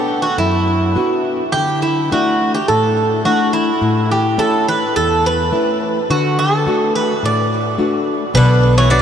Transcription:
Already playing: B3 D4 G4 F#5
0.22 F#4
0.38 F#2 E4
0.95 B3 D4 F#4
1.52 D3 G4
1.82 E4
2.12 A3 D4 E4 F#4
2.54 G4
2.68 A2 A4
3.25 A3 D4 E4 F#4
3.53 E4
3.81 A2
4.11 G4
4.37 A3 C#4 E4 A4
4.69 B4
4.96 E2 A4
5.26 B4
5.51 A3 C#4 E4
6.10 D3 F#4
6.39 A4
6.66 A3 D4 F#4
6.96 B4
7.23 A2 D5
7.78 A3 D4 F#4
8.34 B1 B2 D3 B4
8.78 E3 C#5
8.90 F#3 B3 D4 F#4 D5

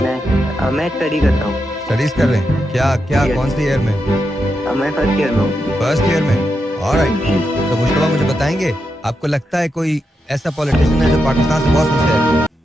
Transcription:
Already playing: F4 C5
0.26 G1 G2 G3 E4, taiko
0.58 G1 G2 E3
0.93 C4 E4
1.22 G1 G2 G3, taiko
1.86 C4 E4
2.16 G1 G2 G3, taiko high
2.48 G1 G2 E3, taiko mid
2.81 C4 E4, taiko low
3.12 G1 G2 G3 D4 G4 B4 D5, taiko, impact, triangle
3.44 G1 G2 G3 C4
3.75 G1 G2 G3 D4
4.07 G1 G2 G3 D4
4.39 G1 G2 G3 C4
4.56 taiko
5.02 G1 G2 G3 D4
5.35 G1 G2 G3 C4
5.66 G1 G2 G3 D4
5.98 G1 G2 G3 D4
6.29 G1 G2 G3 C4
6.92 G1 G2 G3 B3 E4 B4 E5, taiko
7.24 G1 G2 G3 D4
7.57 G1 G2 G3 E4
7.87 G1 G2 G3 E4
8.20 G1 G2 G3 D4
8.37 taiko
8.83 reverse cymbal
10.72 D#2 A#2 D#3 G3 A#3 D#4 G4 A#4 D#5, taiko, impact
11.04 D#2 A#3 G4 D#5
11.35 D#2 A#3 G4 D#5, taiko low-mid
11.66 D#2 A#3 G4 D#5, taiko
11.99 D#2 A#3 G4 D#5
12.29 D#2 A#3 G4 D#5

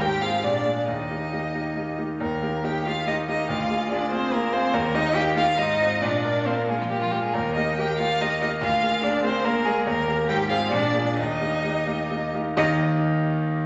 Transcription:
0.00 G#2 G4 G5
0.21 C4 F4 G#4 F5
0.43 A#2 D4 D5
0.65 A#3 F4 G#4
0.76 D4 D5
0.87 D#2 D#4 D#5
1.10 A#3 D#4 G4
1.32 A#3 D#4 G4
1.54 A#3 D#4 G4
1.76 A#3 D#4 G4
1.98 A#3 D#4 G4
2.20 D#2 A#3 A#4
2.42 A#3 D#4 G4
2.64 A#3 D#4 G4 G5
2.85 A#3 D#4 F4 G4 F5
3.06 A#3 D#4 G4 D#5
3.28 A#3 D#4 G4 D#5
3.49 D2 F4 F5
3.70 A#3 F4 G#4
3.91 A#3 D4 F4 G#4 D5
4.12 A#3 C4 F4 G#4 C5
4.32 A#3 F4 G#4 A#4
4.53 A#3 C4 F4 G#4 C5
4.74 D#2 A#3 A#4
4.94 A#3 D#4 G4 D#5
5.15 A#3 D#4 G4 G5
5.36 A#3 D#4 F4 G4 F5
5.57 G#2 D#4 D#5
5.80 C4 F4
6.01 A#2 D4 D5
6.24 A#3 F4 A#4
6.46 A#3 C4 F4 A#4 C5
6.57 A#3 A#4
6.68 G#3 A#3 F4 G#4 A#4
6.79 F3 F4
6.89 G3 A#3 F4 G4 A#4
7.02 F3 F4
7.11 G3 A#3 F4 G4 A#4
7.23 G#3 G#4
7.33 D#2 A#3 A#4
7.56 A#3 D#4 G4 A#4 D#5
7.78 A#3 G4 A#4 G5
7.99 A#3 F4 G4 A#4 F5
8.20 A#3 D#4 G4 A#4 D#5
8.41 A#3 D#4 G4 A#4 D#5
8.61 D2 F4 F5
8.82 A#3 G#4 A#4
9.03 A#3 D4 G#4 A#4 D5
9.23 A#3 C4 G#4 A#4 C5
9.44 A#3 G#4 A#4
9.65 G#3 A#3 G#4 A#4
9.86 D#2 A#3 A#4
10.08 A#3 G4 A#4
10.27 G#2 G4 G5
10.49 C4 F4 G#4 F5
10.70 A#2 D4 D5
10.93 A#3 F4 G#4
11.04 D4 D5
11.15 D#2 D#4 D#5
11.40 A#3 D#4 G4
11.63 A#3 D#4 G4
11.87 A#3 D#4 G4
12.10 A#3 D#4 G4
12.34 A#3 D#4 G4
12.57 D#2 D#3 A#3 D#4 G4 D#5

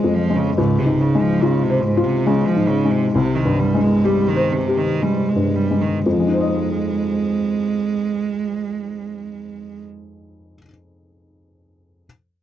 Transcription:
Already playing: A#1 F2 G#3 F4 C#5
0.04 F2
0.14 F3
0.30 G#3
0.36 C#3
0.58 C#2 G#2
0.79 C3
0.86 G#2
1.01 C#3
1.15 G#3
1.21 F3
1.42 C#3 F4
1.64 C3
1.70 C5
1.84 G#2
1.97 F4
2.04 C3
2.26 C#3 G#3
2.48 F3
2.56 G#2
2.69 C#3
2.85 G#3
2.91 C3
3.15 C2 C3
3.35 D#3
3.45 G2
3.59 G3
3.74 G#3
3.81 G#3
4.04 G3 G4
4.28 D#3
4.36 C5
4.52 C3
4.68 G4
4.78 D#3
5.02 G3 G#3
5.29 G#3
5.36 G2
5.56 G3
5.71 G#3
5.82 D#3
6.06 F2 G#3
6.13 F3
6.20 G#3
6.27 D#4
6.34 C5
6.41 D#5

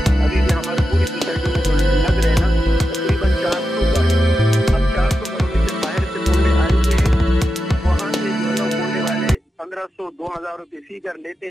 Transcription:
0.06 C2 E4 B4 C5, kick, closed hi-hat
0.35 C2
0.49 kick, closed hi-hat
0.64 closed hi-hat
0.78 kick
0.93 E2
1.07 closed hi-hat
1.22 snare, closed hi-hat
1.36 kick
1.46 kick
1.55 kick
1.65 G1, closed hi-hat
1.79 closed hi-hat
2.08 A1, kick
2.23 closed hi-hat
2.37 A3 G4 C5, kick, closed hi-hat
2.66 A1
2.80 kick, closed hi-hat
2.95 closed hi-hat
3.09 kick
3.24 C2
3.52 snare, closed hi-hat
3.81 A1
3.96 E2, closed hi-hat
4.10 closed hi-hat
4.39 A2
4.53 closed hi-hat
4.68 F#1 F#3 E4 A4, kick, closed hi-hat
4.97 F#1
5.11 kick, closed hi-hat
5.25 closed hi-hat
5.40 kick
5.54 A1
5.69 closed hi-hat
5.83 snare, closed hi-hat
5.97 kick
6.26 C#2, closed hi-hat
6.34 closed hi-hat
6.70 B1, kick
6.84 closed hi-hat
6.91 closed hi-hat
6.98 A3 D4 B4, kick, closed hi-hat
7.06 kick, closed hi-hat
7.13 kick
7.20 kick
7.27 B1
7.42 kick, closed hi-hat
7.56 closed hi-hat
7.71 kick
7.85 D2
7.99 closed hi-hat
8.14 snare, closed hi-hat
8.57 closed hi-hat
8.71 closed hi-hat
9.07 closed hi-hat
9.29 C2, kick, closed hi-hat

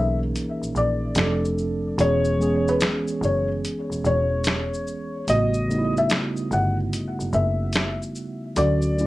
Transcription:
Already playing: B1 E3 A#3 C#4 D#4 G#4 A#4 E5
0.36 closed hi-hat, shaker
0.61 A#1, shaker
0.75 A#1 D5, shaker
1.15 F1 F3 A3 C4 D4, finger snap, snare, closed hi-hat, shaker
1.19 A4
1.45 shaker
1.58 shaker
1.97 E1 E3 G#3 B3 C#4 G#4 C#5, closed hi-hat, shaker
2.25 shaker
2.39 E3 G#3 B3 C#4 G#4, shaker
2.68 B4, shaker
2.81 finger snap, snare, closed hi-hat, shaker
3.08 shaker
3.21 F#1 C#5, shaker
3.65 closed hi-hat, shaker
3.90 E1, shaker
4.05 E1 C#5, shaker
4.44 finger snap, snare, closed hi-hat, shaker
4.74 shaker
4.87 shaker
5.27 A1 C#3 G3 A3 B3 F#4 D#5, closed hi-hat, shaker
5.54 shaker
5.68 C#3 G3 A3 B3 D#4, shaker
5.78 E4
5.97 E5, shaker
6.10 finger snap, snare, closed hi-hat, shaker
6.37 shaker
6.51 G1 F#5, shaker
6.93 closed hi-hat, shaker
7.19 F#1, shaker
7.33 F#1 E5, shaker
7.73 snare, closed hi-hat, shaker
7.77 finger snap
8.02 shaker
8.15 shaker
8.55 D2 D3 F#3 A3 C#4 F#4 D5, closed hi-hat, shaker
8.82 shaker
8.97 D3 F#3 A3 C#4 E4, shaker

